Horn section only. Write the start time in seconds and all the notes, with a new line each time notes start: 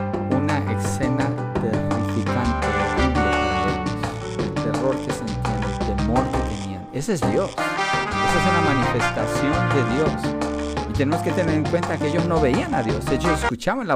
2.27 C3 G3 C4
2.62 D3 G3 D4
2.98 G3 D4 G4
3.15 F#3 D4 F#4
7.58 F3 D4 F4
7.77 G3 D#4 G4
8.05 G#3 G#4
8.12 G3 D#4 G4
8.83 D#3 C4 D#4
9.01 F3 D4 F4
9.19 F3 D4 F4
13.26 G3 D#4 G4
13.43 A#3 G4 A#4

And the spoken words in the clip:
una escena terrificante, horrible para ellos. El terror que sentían, el temor que tenían. Ese es Dios. Esa es una manifestación de Dios. Y tenemos que tener en cuenta que ellos no veían a Dios, ellos escuchaban la